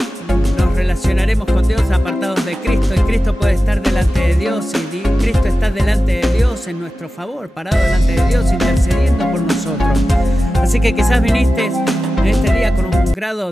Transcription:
0.00 cross-stick, snare
0.15 shaker
0.29 G1 G#3 C#4 F4 C#5, shaker
0.45 snare, shaker
0.59 F1 G#3 C4 F4 C5, kick, shaker
0.74 shaker
1.04 G#1 G#3 C4 F4 C5, kick, shaker
1.18 shaker
1.34 shaker
1.48 A#1 G#3 C4 F4 C5, shaker
1.64 shaker
1.77 C2 G3 C4 E4 C5, kick, shaker
1.93 shaker
2.07 G3 C4 E4 C5
2.23 shaker
2.37 cross-stick, snare, clap, shaker
2.53 high timbale, shaker
2.67 G1 G3 C4 E4 C5, shaker
2.83 snare, shaker
2.97 F1 G#3 C4 F4 C5, kick, shaker
3.12 shaker
3.42 G1 G#3 C4 F4 C5, kick, shaker
3.57 shaker
3.72 shaker
3.86 F1 G#3 C4 F4 C5, snare, clap, shaker
4.02 kick, shaker
4.15 C#2 G#3 C#4 F4 C#5, kick, shaker
4.31 shaker
4.45 G#3 C#4 F4 C#5
4.61 shaker
4.75 cross-stick, snare, clap, shaker
4.91 shaker
5.04 G1 G#3 C#4 F4 C#5, shaker
5.20 snare, shaker
5.34 F1 G#3 C4 F4 C5, kick, shaker
5.50 shaker
5.64 shaker
5.79 G#1 G#3 C4 F4 C5, kick, high timbale, shaker
5.94 shaker
6.09 shaker
6.23 A#1 G#3 C4 F4 C5, snare, clap, shaker
6.39 kick, shaker
7.71 F1 F3 G#3 C4 F4 C5 E5, kick, closed hi-hat, crash, impact, shaker
7.87 shaker
8.02 shaker
8.17 G1 G#3 C4 F4 C5 F5, kick, shaker
8.31 closed hi-hat, shaker
8.47 F5, shaker
8.61 F1 G#3 C4 F4 C5 E5, snare, clap
8.76 kick, shaker
8.90 C#2 F3 G#3 C#4 F4 C#5, kick, closed hi-hat, shaker
9.06 shaker
9.20 G#3 C#4 F4 C#5 F5
9.36 shaker
9.50 cross-stick, snare, clap, closed hi-hat, shaker
9.66 shaker
9.80 G1 G#3 C#4 F4 C#5 G#5
9.95 snare, shaker
10.09 F1 F3 G#3 C4 F4 C5 F5, kick, closed hi-hat, shaker
10.25 shaker
10.39 shaker
10.55 G#1 G#3 C4 F4 C5 G5, kick, shaker
10.69 closed hi-hat, shaker
10.84 shaker
10.98 A#1 G#3 C4 F4 C5 G#5
11.14 shaker
11.28 C2 E3 G3 C4 E4 C5 E5, kick, closed hi-hat, shaker
11.44 shaker
11.58 G3 C4 E4 C5
11.74 G5, shaker
11.88 cross-stick, snare, clap, closed hi-hat, shaker
12.04 high timbale, shaker
12.17 G1 G3 C4 E4 C5
12.33 snare, shaker
12.47 F1 F3 G#3 C4 F4 C5 E5, kick, closed hi-hat, shaker
12.63 shaker
12.77 shaker
12.92 G1 G#3 C4 F4 C5 F5, kick, shaker
13.06 closed hi-hat, shaker

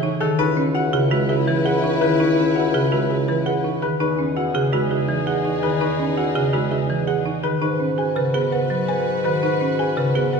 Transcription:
Already playing: A2 G#4 C#5
0.03 D#4
0.20 D#3 G#4 A4
0.39 C#2 D#4 E4 B4
0.57 C#4
0.75 F#4 F#5
0.93 C#3 G#4
1.11 G#3 F#4 B4
1.29 G#4 E5
1.47 E3 B4
1.65 G#4 F#5
1.84 D#4
2.01 D#3 G#4 B4
2.20 D#4 B4
2.38 C#4
2.55 F#4 F#5
2.74 C#3 G#4
2.91 G#3 F#4 B4
3.09 G#4 E5
3.28 E3 B4
3.46 G#4 F#5
3.64 D#4
3.82 D#3 G#4 B4
4.00 E2 D#4 G#4 B4
4.19 C#4
4.36 F#4 F#5
4.54 C#3 G#4
4.73 G#3 F#4 B4
4.91 G#4 E5
5.09 E3
5.27 G#4 F#5
5.45 D#4
5.63 D#3 G#4 B4
5.81 D#4 B4
5.99 C#4
6.17 F#4 F#5
6.35 C#3 G#4
6.53 G#3 F#4 B4
6.71 G#4 E5
6.90 E3
7.07 G#4 F#5
7.26 D#4
7.43 D#3 G#4 B4
7.62 G#2 D#4 F#4 B4
7.80 C#4
7.98 G#4 G#5
8.16 C#3 B4
8.34 B3 G#4 B4
8.52 B4 F#5
8.70 F#3
8.88 B4 G#5
9.24 D#3 B4
9.42 D#4 B4
9.61 C#4
9.79 G#4 G#5
9.97 C#3 B4
10.15 B3 G#4 B4
10.33 B4 F#5

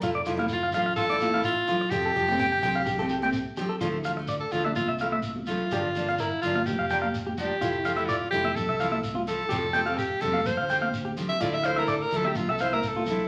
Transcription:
0.02 F1 A3 E4 F4, muted steel-string acoustic guitar stroke, shekere
0.15 D5
0.25 F1 F3 A3 E4 F4, low conga, shekere
0.37 A3 E4 F5, high conga
0.49 shekere
0.53 F4
0.63 F5
0.72 A1 F3 A3 E4 F4 F5, low conga, shekere
0.86 F5
0.96 F4 A4, shekere
1.10 A3 E4 D5
1.20 F4, high conga, shekere
1.33 A3 E4 F5, high conga
1.44 F4, shekere
1.67 F3 A3 E4 F4, low conga, shekere
1.81 muted clean electric guitar stroke
1.90 F1 F3 A3 C4 G4, shekere
2.06 A4
2.14 F1 F3 A3 C4 G4, low conga
2.28 A3 C4 G4 G5, high conga
2.39 G5, high conga, shekere
2.52 G5
2.62 C2 F3 A3 C4 G4 G5, low conga, shekere
2.76 F5
2.86 G4, low conga, shekere
2.99 A3 C4 G4 A4
3.09 G4, shekere
3.21 A3 C4 G4 G5, high conga
3.33 shekere
3.57 F3 A3 C4 G4, low conga, shekere
3.69 A4
3.81 D2 F3 A3 E4 F4, shekere
4.04 F3 F5, muted steel-string acoustic guitar stroke, shekere
4.17 A3, muted clean electric guitar stroke
4.28 D5, shekere
4.40 A4
4.51 D2 F3 A3 F4, shekere
4.55 E4
4.64 D4 E5, high conga
4.75 F4, high conga, low conga, shekere
4.88 C2 E5
4.99 F3 A3 E4 F5, shekere
5.12 E5, high conga
5.22 shekere
5.36 high conga
5.46 F3 A3 E4 F4, low conga, shekere
5.71 G1 F3 A#3 D4 G4, shekere
5.95 F3 A#3 D4, shekere
6.09 A#3 D4 F5
6.19 E4 A#4, shekere
6.41 G1 F3 A#3 D4 F4, low conga, shekere
6.55 F5, high conga
6.66 G4, high conga, low conga, shekere
6.79 F1 F5
6.90 F3 A#3 D4 G5, shekere
7.02 F5, high conga
7.14 shekere
7.26 G4, high conga
7.37 F3 A#3 D4 G4, low conga, shekere
7.61 F1 F3 A3 E4 F4, shekere
7.85 F3 A3 E4 F5, shekere
7.97 A3 E4 E5
8.06 F4 D5, shekere
8.30 F1 F3 A3 E4 G4, low conga, shekere
8.44 E5, high conga
8.55 A4, high conga, low conga, shekere
8.68 C2 E5
8.80 F3 A3 E4 F5, shekere
8.91 E5, high conga
9.04 shekere
9.15 F4, high conga
9.27 F3 A3 E4 A4, shekere
9.49 F1 F3 A3 C4 G4, muted steel-string acoustic guitar stroke, shekere
9.73 F3 A3 C4 G4 G5, high conga
9.86 A3 C4 G4 F5
9.97 G4, muted clean electric guitar stroke, shekere
10.21 F1 F3 A3 C4 G4 A4, low conga, shekere
10.33 F5, high conga
10.45 C5, high conga, low conga, shekere
10.57 D2 F5
10.69 F3 A3 C4 G4 G5, shekere
10.81 F5, high conga
10.93 shekere
11.05 G4, high conga
11.17 F3 A3 C4 G4, low conga, shekere
11.29 E5
11.41 D2 F3 A3 E4 F4 D5, shekere
11.54 E5
11.64 F3 A3 E4 C5 F5, shekere
11.76 A3 E4 A#4 E5
11.88 A4 D5, shekere
12.01 A#4
12.11 D2 F3 A3 E4, low conga, shekere
12.16 A4
12.24 G4 E5, high conga
12.35 F4, high conga, low conga, shekere
12.49 C2 A4 E5
12.59 A3 E4 C5 F5, shekere
12.72 A#4 E5, high conga
12.83 shekere
12.87 A4
12.96 F4, high conga
13.06 F3 A3 E4, low conga, shekere

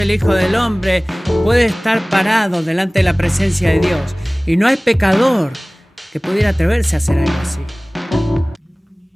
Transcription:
Already playing: F#1
0.22 F#3 E4 A4, kick
0.40 snare, open hi-hat
0.83 C#2, open hi-hat
1.09 snare
1.25 E1 F#3 E4 A4, open hi-hat
1.50 kick
1.68 snare, open hi-hat
1.94 snare
2.11 snare, open hi-hat
2.54 open hi-hat
2.97 F#1, kick, open hi-hat
3.23 snare
3.40 open hi-hat
3.65 F#3 E4 A4, kick
3.83 snare, open hi-hat
4.26 C#2, open hi-hat
4.69 open hi-hat
4.94 kick
5.12 snare, open hi-hat
5.55 open hi-hat
5.98 open hi-hat
6.24 snare
6.40 D2, kick, open hi-hat
6.84 open hi-hat
7.08 F#3 D4 E4, kick
7.26 snare, open hi-hat
7.69 A1, open hi-hat
7.95 snare
8.11 A1 F#3 D4 E4, open hi-hat
8.36 kick

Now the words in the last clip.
el Hijo del Hombre, puede estar parado delante de la presencia de Dios. Y no hay pecador que pudiera atreverse a hacer algo así.